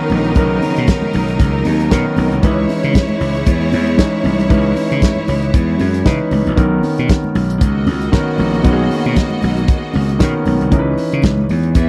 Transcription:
Already playing: grand piano D#3 B3 C#4 A#4, string section F#3 D#4 A#4
0.10 slap bass A#1, open hi-hat, high conga, low conga
0.24 closed hi-hat
0.35 slap bass B1, grand piano C#3 B3 C#4 A#4, kick, closed hi-hat
0.41 grand piano D#3
0.62 open hi-hat, muted conga, high conga
0.76 slap bass B2, closed hi-hat
0.87 kick, snare, closed hi-hat, high conga
1.02 low conga
1.13 slap bass B1, open hi-hat, muted conga, low conga
1.28 closed hi-hat
1.39 slap bass C#2, kick, closed hi-hat, muted conga
1.65 slap bass D#2, open hi-hat, muted conga, high conga
1.80 closed hi-hat
1.91 slap bass B2, grand piano D#3 B3 C#4 A#4, kick, snare, closed hi-hat, muted conga
2.17 slap bass B1, open hi-hat, muted conga, high conga, low conga
2.32 slap bass C2, closed hi-hat
2.43 slap bass C#2, grand piano E3 C#4 D#4 B4, string section G#3 E4 C#5, kick, closed hi-hat, muted conga
2.69 open hi-hat, muted conga, high conga
2.83 slap bass C#3, closed hi-hat
2.94 kick, snare, closed hi-hat, muted conga, high conga
3.09 low conga
3.21 slap bass C#2, open hi-hat, low conga
3.35 closed hi-hat
3.46 slap bass E2, kick, closed hi-hat, muted conga
3.72 slap bass E2, open hi-hat, high conga
3.87 closed hi-hat
3.98 grand piano E3 C#4 D#4 C#5, kick, snare, closed hi-hat, muted conga
4.24 slap bass C2, open hi-hat, muted conga, high conga, low conga
4.39 closed hi-hat
4.49 slap bass C#2, grand piano E3 C#4 D#4 B4, kick, closed hi-hat
4.76 open hi-hat, muted conga, high conga
4.91 slap bass C#3, closed hi-hat
5.00 kick, snare, closed hi-hat, muted conga, high conga
5.16 low conga
5.28 slap bass C#2, open hi-hat, muted conga, low conga
5.42 closed hi-hat
5.54 slap bass E2, kick, closed hi-hat, muted conga
5.79 slap bass F#2, open hi-hat, muted conga, high conga
5.94 closed hi-hat
6.05 slap bass C#3, grand piano E3 C#4 D#4 B4, kick, snare, closed hi-hat, muted conga
6.31 slap bass C#2, open hi-hat, high conga, low conga
6.47 slap bass A#1, closed hi-hat
6.56 slap bass B1, grand piano D#3 B3 C#4 A#4, kick, closed hi-hat
6.83 open hi-hat, muted conga, high conga
6.98 slap bass B2, closed hi-hat
7.08 kick, snare, closed hi-hat, muted conga, high conga
7.24 low conga
7.35 slap bass B1, open hi-hat, muted conga, low conga
7.50 closed hi-hat
7.60 slap bass C#2, string section A#3 F#4 D#5, kick, closed hi-hat, muted conga
7.87 slap bass C#2, open hi-hat, muted conga, high conga
8.01 closed hi-hat
8.12 grand piano D#3 B3 C#4 A#4, kick, snare, closed hi-hat
8.38 slap bass A#1, open hi-hat, high conga, low conga
8.54 closed hi-hat
8.64 slap bass B1, grand piano D#3 B3 C#4 F#4, kick, closed hi-hat, muted conga
8.72 grand piano G#4
8.90 open hi-hat, high conga
9.05 slap bass B2, closed hi-hat
9.15 kick, snare, closed hi-hat, high conga
9.30 low conga
9.42 slap bass B1, open hi-hat, low conga
9.56 closed hi-hat
9.68 kick, closed hi-hat, muted conga
9.94 slap bass C#2, open hi-hat, high conga
10.09 closed hi-hat
10.19 slap bass B2, grand piano D#3 B3 C#4 A#4, kick, snare, closed hi-hat, muted conga
10.46 slap bass B1, open hi-hat, high conga, low conga
10.61 slap bass C2, closed hi-hat
10.71 slap bass C#2, grand piano E3 C#4 D#4 A#4, kick, closed hi-hat, muted conga
10.79 grand piano B4
10.98 open hi-hat, muted conga, high conga
11.12 slap bass C#3, closed hi-hat
11.22 slap bass C#2, kick, snare, closed hi-hat, high conga
11.38 low conga
11.49 slap bass E2, open hi-hat, muted conga, low conga
11.63 closed hi-hat
11.75 slap bass E2, string section B3 G#4 E5, kick, closed hi-hat

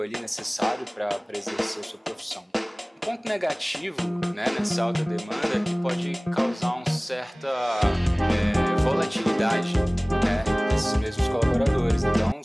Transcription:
0.14 kick, closed hi-hat
0.38 kick, closed hi-hat
0.62 snare, closed hi-hat
0.87 closed hi-hat
1.11 kick, closed hi-hat
1.35 closed hi-hat
1.47 snare
1.59 snare, closed hi-hat
1.83 closed hi-hat
2.06 kick, closed hi-hat
2.19 closed hi-hat
2.31 closed hi-hat
2.54 snare, closed hi-hat
2.79 closed hi-hat
3.02 kick, closed hi-hat
3.26 kick, closed hi-hat
3.50 kick, closed hi-hat
3.75 kick, closed hi-hat
3.98 picked electric bass F3, kick, closed hi-hat
4.22 picked electric bass F3, kick, closed hi-hat
4.46 snare, closed hi-hat
4.59 picked electric bass G#3
4.70 picked electric bass F3, closed hi-hat
4.94 picked electric bass D#3, kick, closed hi-hat
5.06 picked electric bass F3
5.18 closed hi-hat
5.31 snare
5.42 snare, closed hi-hat
5.54 picked electric bass G#3
5.66 picked electric bass F3, closed hi-hat
5.89 kick, closed hi-hat
6.02 closed hi-hat
6.14 closed hi-hat
6.26 picked electric bass F3
6.38 picked electric bass A#3, snare, closed hi-hat
6.62 picked electric bass F3, closed hi-hat
6.86 picked electric bass D#3, kick, closed hi-hat, reverse cymbal
7.82 analog synth bass F1, picked electric bass F3, brass ensemble G#3 C4 D#4 G4, kick, closed hi-hat, crash
7.95 closed hi-hat
8.06 picked electric bass F3, kick, closed hi-hat
8.18 brass ensemble G#3 C4 D#4 G4, closed hi-hat
8.30 snare, closed hi-hat
8.42 picked electric bass G#3, closed hi-hat
8.54 analog synth bass F1, picked electric bass F3, brass ensemble G#3 C4 D#4 G4, closed hi-hat
8.66 closed hi-hat
8.78 picked electric bass D#3, kick, closed hi-hat
8.90 picked electric bass F3, brass ensemble G#3 C4 D#4 G4, closed hi-hat
9.02 closed hi-hat
9.14 snare, closed hi-hat
9.26 brass ensemble G#3 C4 D#4 G4, snare, closed hi-hat
9.38 picked electric bass G#3, closed hi-hat
9.50 picked electric bass F3, brass ensemble G#3 C4 D#4 G4, closed hi-hat
9.62 closed hi-hat
9.74 analog synth bass F1, brass ensemble G#3 C4 D#4 G4, kick, closed hi-hat
9.86 closed hi-hat
9.98 closed hi-hat
10.10 picked electric bass F3, brass ensemble G#3 C4 D#4 G4, closed hi-hat
10.22 picked electric bass A#3, snare, closed hi-hat
10.34 closed hi-hat
10.46 analog synth bass F1, picked electric bass F3, brass ensemble G#3 C4 D#4 G4, closed hi-hat
10.58 closed hi-hat
10.70 picked electric bass D#3, kick, closed hi-hat
10.82 brass ensemble G#3 C4 D#4 G4, closed hi-hat
10.94 kick, closed hi-hat
11.06 closed hi-hat
11.18 brass ensemble G#3 C4 D#4 G4, kick, closed hi-hat
11.30 closed hi-hat
11.42 analog synth bass F1, brass ensemble G#3 C4 D#4 G4, kick, closed hi-hat
11.54 picked electric bass A#3, closed hi-hat
11.66 analog synth bass F1, picked electric bass F3, brass ensemble G#3 C4 D#4 G4, kick, closed hi-hat
11.78 closed hi-hat
11.90 picked electric bass F3, kick, closed hi-hat
12.02 brass ensemble G#3 C4 D#4 G4, closed hi-hat
12.14 snare, closed hi-hat
12.26 picked electric bass G#3, closed hi-hat

